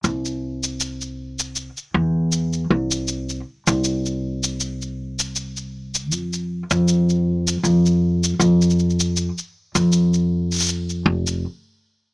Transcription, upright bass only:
X:1
M:4/4
L:1/16
Q:"Swing 16ths" 1/4=79
K:C
V:1 name="Upright bass" clef=bass
C,,8- C,, z E,,4 C,,2- | C,,2 z C,,12- C,, | F,,3 F,,4- F,, F,,4 F,,4- | F,, z2 F,,6- F,, F,,,2 z4 |]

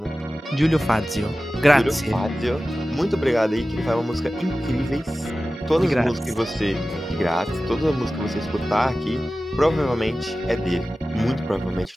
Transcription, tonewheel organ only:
X:1
M:4/4
L:1/16
Q:"Swing 16ths" 1/4=81
K:Ebm
V:1 name="Tonewheel organ"
z16 | z12 g d3 | z16 | z16 |]
V:2 name="Tonewheel organ"
[G,B,DF]2 [G,B,DF]3 [G,B,DF]3 [B,,G,DF]6- [B,,G,DF] z | z6 z [G,B,DF]4 [G,B,DF]2 [G,B,DF]3 | [G,B,DF]2 [G,B,DF]3 [G,B,DE]3 [G,B,DA]6- [G,B,DA] z | z6 z [G,B,Df]4 [G,B,DF]2 [G,B,DF]3 |]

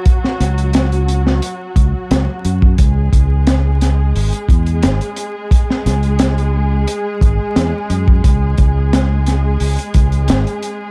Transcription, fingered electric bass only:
X:1
M:4/4
L:1/8
Q:1/4=88
K:G#phr
V:1 name="Fingered electric bass" clef=bass
z C,,3 z C,, C,, F,, | C,, C,,3 G,,, E,, G,,, z | z C,,3 z G,,, E,, F,, | C,, C,,3 C,, C,, G,,, z |]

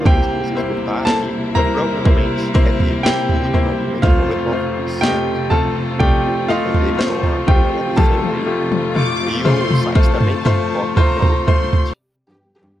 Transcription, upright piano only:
X:1
M:4/4
L:1/8
Q:1/4=61
K:Fmix
V:1 name="Upright piano"
[B,=Ec] [B,Ec] [B,Ec] [B,Ec] [B,Ec] [B,Ec] [B,Ec] [B,Ec] | [A,Fc] [A,Fc] [A,Fe] [A,FA] [A,Fd] [A,Fe] [A,Fc] [A,Fc] | [A,FG] [A,FG] [A,FA] [A,Fc] [A,Fc] [A,Fc] [A,Fc] [A,Fc] |]
V:2 name="Upright piano" clef=bass
[C,,C,]8 | [F,,,F,,]8 | [F,,,F,,]8 |]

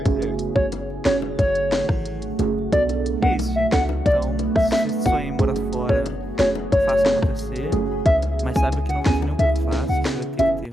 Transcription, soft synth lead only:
X:1
M:4/4
L:1/16
Q:1/4=90
K:F#m
V:1 name="Soft synth lead"
z3 c z2 c z c3 z4 z | d z2 f z e f z d z2 e e z f z | z3 c z2 c z c3 z4 z | e z2 g z f g z e z2 f z2 e z |]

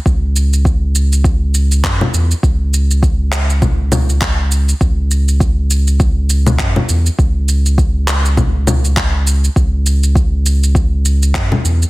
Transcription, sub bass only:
X:1
M:4/4
L:1/8
Q:"Swing 16ths" 1/4=101
K:C#m
V:1 name="Sub bass" clef=bass
C,,6 F,, E,, | C,,8 | C,,6 F,, E,, | C,,8 |
C,,6 F,, E,, |]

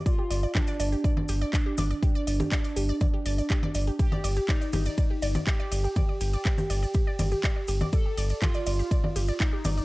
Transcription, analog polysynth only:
X:1
M:4/4
L:1/8
Q:1/4=122
K:Cdor
V:1 name="Analog polysynth"
F2 D4 D2- | D8 | G2 E4 G2- | G8 |
A2 F4 E2 |]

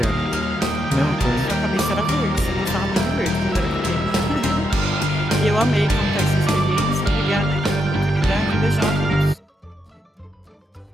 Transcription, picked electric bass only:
X:1
M:4/4
L:1/8
Q:1/4=102
K:Gm
V:1 name="Picked electric bass" clef=bass
E,, E,, E,, E,, C,, E,, E,, E,, | =E,,, E,,, E,,, E,,, D,, E,,, E,,, E,,, | G,,, G,,, G,,, G,,, F,,, G,,, G,,, G,,, | G,,, G,,, G,,, G,,, F,,, G,,, G,,, G,,, |]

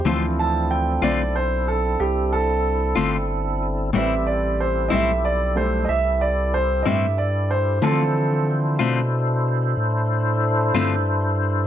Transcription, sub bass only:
X:1
M:12/8
L:1/8
Q:3/8=62
K:Ddor
V:1 name="Sub bass" clef=bass
D,,3 B,,,3 C,,3 G,,,3 | A,,,3 B,,,3 C,,3 G,,3 | D,3 B,,3 A,,3 G,,3 |]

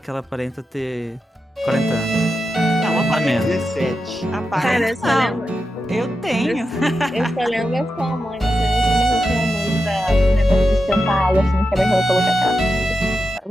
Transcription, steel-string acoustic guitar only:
X:1
M:4/4
L:1/8
Q:"Swing" 1/4=143
K:A
V:1 name="Steel-string acoustic guitar"
z8 | [A,,C,E,A,CA] z [A,,C,E,A,CA] z [A,,C,E,A,CA] z [A,,C,E,A,CA] z | [F,,C,F,A,CF] z [F,,C,F,A,CF] z [F,,C,F,A,CF] z [F,,C,F,A,CF] z | [B,,F,A,DF] z [B,,F,A,DF] z [B,,F,A,DF] z [B,,F,A,DF] z |
[E,B,DG] z [E,B,DG] z [E,B,DG] z [E,B,DG] z | [C,E,A,CA] z [C,E,A,CA] z [C,E,A,CA] z [C,E,A,CA] z | [C,F,A,CF] z [C,F,A,CF] z [C,F,A,CF] z [C,F,A,CF] z | [B,,F,A,DF] z [B,,F,A,DF] z [B,,F,A,DF] z [B,,F,A,DF] z |]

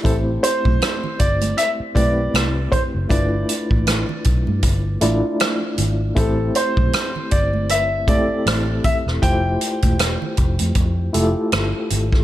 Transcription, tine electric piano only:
X:1
M:4/4
L:1/16
Q:"Swing 16ths" 1/4=78
K:Am
V:1 name="Tine electric piano"
[A,CEGc]6- [A,CEGc] z3 [A,CEGB]6 | [A,DEFB]6- [A,DEFB] z3 [A,DEFd]6 | [A,CEGc]6- [A,CEGc] z3 [A,CEGA]6 | [A,EFGc]6- [A,EFGc] z3 [A,EFGA]6 |]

